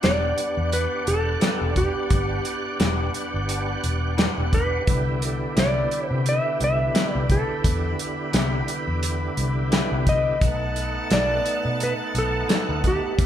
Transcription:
0.00 0.31 E1 medium
0.00 0.25 E3 medium
0.00 4.83 B3 medium
0.00 0.25 B3 medium
0.00 4.83 D4 medium
0.00 0.26 D4 medium
0.00 10.37 E4 medium
0.00 4.83 G4 medium
0.00 4.84 G4 medium
0.00 0.26 G4 medium
0.00 4.83 D5 medium
0.00 0.75 D5 medium
0.00 4.84 F#5 medium
0.00 snare loud
0.00 closed hi-hat medium
0.38 closed hi-hat medium
0.57 0.85 E2 medium
0.72 1.05 B4 medium
0.72 closed hi-hat medium
1.07 1.35 E1 medium
1.07 1.79 A4 medium
1.07 closed hi-hat medium
1.41 1.64 E3 medium
1.41 1.64 B3 medium
1.41 1.64 D4 medium
1.41 1.64 G4 medium
1.41 snare loud
1.41 closed hi-hat medium
1.61 1.89 E1 medium
1.76 2.77 G4 medium
1.76 kick medium
1.76 closed hi-hat medium
2.10 2.39 G1 medium
2.10 kick loud
2.10 closed hi-hat medium
2.45 closed hi-hat medium
2.80 3.08 E1 medium
2.80 3.02 E3 medium
2.80 3.02 B3 medium
2.80 3.03 D4 medium
2.80 3.03 G4 medium
2.80 snare loud
2.80 closed hi-hat medium
3.14 closed hi-hat medium
3.34 3.74 G1 medium
3.49 closed hi-hat medium
3.84 4.27 E1 medium
3.84 closed hi-hat medium
4.18 4.40 E3 medium
4.18 4.41 B3 medium
4.18 4.41 D4 medium
4.18 4.41 G4 loud
4.18 snare loud
4.18 closed hi-hat medium
4.38 4.78 E1 medium
4.53 5.28 B4 medium
4.53 kick medium
4.53 closed hi-hat medium
4.86 5.44 C2 medium
4.86 10.37 D3 medium
4.86 10.37 B3 medium
4.86 10.38 E4 medium
4.86 10.38 G4 medium
4.86 10.37 B4 medium
4.86 10.37 B5 medium
4.86 kick loud
4.86 closed hi-hat medium
5.22 closed hi-hat medium
5.28 5.61 A4 medium
5.56 5.85 C2 medium
5.56 5.79 C3 medium
5.56 5.79 B3 medium
5.56 5.80 E4 medium
5.56 5.80 G4 medium
5.56 6.07 D5 medium
5.56 snare loud
5.56 closed hi-hat medium
5.91 closed hi-hat medium
6.07 6.39 C3 medium
6.07 6.23 C5 medium
6.26 6.63 E5 medium
6.26 closed hi-hat medium
6.60 6.89 C2 medium
6.60 7.12 E5 loud
6.60 closed hi-hat medium
6.94 7.17 C3 medium
6.94 7.17 B3 medium
6.94 7.18 E4 medium
6.94 7.18 G4 medium
6.94 snare loud
6.94 closed hi-hat medium
7.12 7.43 C2 medium
7.12 7.28 D5 loud
7.30 7.96 A4 medium
7.30 kick medium
7.30 closed hi-hat medium
7.64 7.93 E2 loud
7.64 kick loud
7.64 closed hi-hat medium
7.99 closed hi-hat medium
8.33 8.62 C2 medium
8.33 8.56 C3 medium
8.33 8.56 B3 medium
8.33 8.56 E4 medium
8.33 8.56 G4 medium
8.33 snare loud
8.33 closed hi-hat medium
8.68 closed hi-hat medium
8.88 9.28 E2 medium
9.03 closed hi-hat medium
9.37 9.81 C2 medium
9.37 closed hi-hat medium
9.72 9.94 C3 medium
9.72 9.95 B3 medium
9.72 9.95 E4 loud
9.72 9.95 G4 medium
9.72 snare loud
9.72 closed hi-hat medium
9.92 10.32 C2 medium
10.07 11.08 D#5 loud
10.07 kick medium
10.07 closed hi-hat medium
10.39 10.98 B1 loud
10.39 13.13 A3 medium
10.39 13.14 B3 medium
10.39 13.14 D#4 medium
10.39 13.16 D#4 medium
10.39 13.16 B4 medium
10.39 13.15 F#5 medium
10.39 13.16 A5 medium
10.39 kick loud
10.39 closed hi-hat medium
10.76 closed hi-hat medium
11.11 11.39 B1 medium
11.11 11.33 B2 medium
11.11 11.33 D#3 medium
11.11 11.34 A3 medium
11.11 11.34 D4 medium
11.11 11.83 D5 loud
11.11 snare loud
11.11 closed hi-hat medium
11.46 closed hi-hat medium
11.65 11.93 B2 medium
11.80 11.92 B4 medium
11.80 closed hi-hat medium
12.15 12.43 B1 medium
12.15 12.87 A4 medium
12.15 closed hi-hat medium
12.49 12.71 B2 medium
12.49 12.72 D#3 medium
12.49 12.72 A3 medium
12.49 12.72 D4 medium
12.49 snare loud
12.49 closed hi-hat medium
12.69 12.97 D2 medium
12.84 13.26 G4 medium
12.84 kick medium
12.84 closed hi-hat medium
13.17 13.26 E2 loud
13.17 13.26 G3 medium
13.17 13.26 B3 medium
13.17 13.26 D4 medium
13.17 13.26 G4 medium
13.17 13.26 D5 medium
13.17 13.26 E5 medium
13.17 13.26 F#5 medium
13.17 kick loud
13.17 closed hi-hat medium

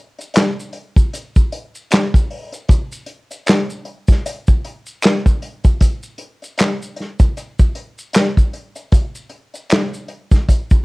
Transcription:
0.19 closed hi-hat soft
0.19 maracas soft
0.34 finger snap medium
0.34 snare loud
0.34 clap loud
0.34 closed hi-hat medium
0.34 maracas medium
0.60 maracas soft
0.73 closed hi-hat medium
0.96 kick loud
0.96 maracas medium
1.13 closed hi-hat medium
1.13 maracas medium
1.36 kick loud
1.36 maracas soft
1.52 closed hi-hat medium
1.75 maracas medium
1.91 finger snap medium
1.91 snare loud
1.91 clap medium
1.91 closed hi-hat medium
1.91 maracas medium
2.14 kick loud
2.14 maracas soft
2.31 open hi-hat soft
2.52 closed hi-hat soft
2.52 maracas medium
2.68 kick loud
2.68 closed hi-hat medium
2.68 maracas medium
2.92 maracas medium
3.06 closed hi-hat medium
3.30 closed hi-hat soft
3.30 maracas soft
3.46 finger snap medium
3.46 snare loud
3.46 clap loud
3.46 closed hi-hat medium
3.46 maracas medium
3.70 maracas soft
3.85 closed hi-hat medium
4.08 kick loud
4.08 snare soft
4.08 closed hi-hat soft
4.08 maracas soft
4.26 closed hi-hat medium
4.26 maracas medium
4.47 kick medium
4.47 maracas soft
4.64 closed hi-hat medium
4.86 maracas soft
5.02 finger snap medium
5.02 snare loud
5.02 clap medium
5.02 closed hi-hat medium
5.02 maracas medium
5.26 kick medium
5.26 maracas soft
5.42 closed hi-hat medium
5.64 kick loud
5.64 closed hi-hat soft
5.64 maracas soft
5.80 kick medium
5.80 closed hi-hat medium
5.80 maracas medium
6.03 maracas soft
6.18 closed hi-hat medium
6.42 closed hi-hat soft
6.42 maracas soft
6.58 finger snap medium
6.58 snare loud
6.58 clap loud
6.58 closed hi-hat medium
6.58 maracas medium
6.82 maracas soft
6.96 closed hi-hat medium
7.00 snare soft
7.20 kick loud
7.20 closed hi-hat soft
7.20 maracas medium
7.37 closed hi-hat medium
7.37 maracas medium
7.59 kick loud
7.59 maracas soft
7.75 closed hi-hat medium
7.98 maracas medium
8.13 finger snap medium
8.13 snare loud
8.13 clap medium
8.13 closed hi-hat medium
8.13 maracas medium
8.37 kick medium
8.37 maracas soft
8.53 closed hi-hat medium
8.76 closed hi-hat soft
8.76 maracas soft
8.92 kick loud
8.92 closed hi-hat medium
8.92 maracas medium
9.15 maracas soft
9.29 closed hi-hat medium
9.54 closed hi-hat soft
9.54 maracas soft
9.70 finger snap medium
9.70 snare loud
9.70 clap medium
9.70 closed hi-hat medium
9.70 maracas medium
9.94 maracas soft
10.08 closed hi-hat medium
10.31 kick loud
10.31 snare soft
10.31 maracas medium
10.49 kick medium
10.49 closed hi-hat medium
10.49 maracas medium
10.70 kick loud
10.70 maracas soft

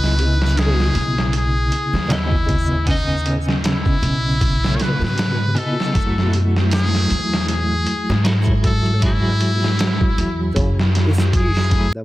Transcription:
0.00 0.92 C#2 medium
0.00 2.05 C#3 medium
0.00 2.06 B3 medium
0.00 2.08 E4 medium
0.00 0.60 B4 loud
0.00 2.09 D#5 medium
0.00 snare soft
0.19 closed hi-hat medium
0.42 snare soft
0.57 1.34 G#4 loud
0.57 snare loud
0.57 closed hi-hat medium
0.80 snare medium
0.95 1.69 B1 medium
0.95 closed hi-hat medium
1.18 snare soft
1.33 2.08 G#4 medium
1.33 closed hi-hat medium
1.72 closed hi-hat medium
1.93 3.99 D#2 medium
1.93 snare soft
2.09 2.83 C#3 medium
2.09 2.83 B3 medium
2.09 2.84 E4 medium
2.09 2.84 D#5 medium
2.09 snare loud
2.09 closed hi-hat medium
2.32 kick medium
2.49 kick medium
2.49 closed hi-hat medium
2.84 5.51 C#3 medium
2.84 5.52 B3 medium
2.84 kick medium
2.84 closed hi-hat medium
2.88 5.53 C#4 medium
2.88 3.36 D#4 medium
2.88 5.54 D#5 medium
3.26 closed hi-hat medium
3.49 snare soft
3.64 4.77 E4 loud
3.64 snare loud
3.64 closed hi-hat medium
3.86 kick loud
4.02 4.76 B1 medium
4.02 closed hi-hat medium
4.41 kick medium
4.41 closed hi-hat medium
4.64 snare soft
4.75 4.83 C#5 medium
4.80 5.60 B4 loud
4.80 snare soft
4.80 closed hi-hat medium
5.02 5.53 G#2 medium
5.02 snare medium
5.18 snare loud
5.18 closed hi-hat medium
5.55 5.90 C#3 medium
5.55 5.91 B3 medium
5.55 5.91 E4 medium
5.55 6.34 A4 medium
5.55 5.92 D#5 medium
5.55 closed hi-hat medium
5.80 snare soft
5.92 7.07 F#2 medium
5.92 8.21 F#3 medium
5.92 8.22 E4 medium
5.92 kick loud
5.92 closed hi-hat medium
5.97 8.24 A3 medium
5.97 8.23 F#4 medium
6.18 snare soft
6.33 closed hi-hat medium
6.56 snare medium
6.71 7.46 G#4 loud
6.71 snare loud
6.71 closed hi-hat medium
6.95 snare medium
7.10 7.84 E2 medium
7.10 closed hi-hat medium
7.33 snare medium
7.48 8.22 G#4 loud
7.48 closed hi-hat medium
7.86 closed hi-hat medium
8.10 10.15 G#2 medium
8.10 snare soft
8.24 8.98 F#3 medium
8.24 8.99 E4 medium
8.24 8.99 F#4 medium
8.24 9.00 A4 medium
8.24 snare loud
8.24 closed hi-hat medium
8.47 kick medium
8.64 9.01 A4 loud
8.64 kick loud
8.64 closed hi-hat medium
9.00 11.66 F#3 medium
9.00 11.68 E4 medium
9.00 kick medium
9.00 closed hi-hat medium
9.04 10.54 E4 loud
9.04 11.70 F#4 loud
9.04 11.69 G#4 medium
9.41 closed hi-hat medium
9.64 snare soft
9.79 snare loud
9.79 closed hi-hat medium
10.01 kick loud
10.18 10.56 E2 medium
10.18 closed hi-hat medium
10.56 11.93 F#2 medium
10.56 kick medium
10.56 closed hi-hat medium
10.79 snare soft
10.95 snare soft
10.95 closed hi-hat medium
11.18 snare medium
11.33 11.93 G#4 loud
11.33 kick loud
11.33 closed hi-hat medium
11.57 snare soft
11.70 11.93 F#3 medium
11.70 11.93 A3 medium
11.70 11.93 E4 medium
11.70 11.93 G#4 medium
11.70 kick medium
11.70 closed hi-hat medium

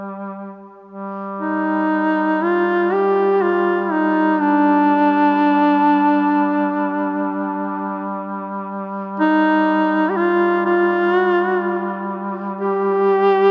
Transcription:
0.00 0.70 G3 soft
0.87 13.50 G3 soft
1.39 2.44 D#4 medium
2.42 2.94 F4 medium
2.93 3.44 G4 medium
3.42 3.83 F4 medium
3.83 3.93 F4 medium
3.91 4.42 D#4 medium
4.40 8.23 D4 loud
9.20 10.11 D#4 loud
10.10 10.18 G4 medium
10.16 10.64 F4 loud
10.65 11.15 F4 loud
11.15 11.29 F#4 loud
11.29 11.43 F4 loud
11.43 11.57 F#4 loud
11.57 12.07 F4 loud
12.60 13.50 G4 loud

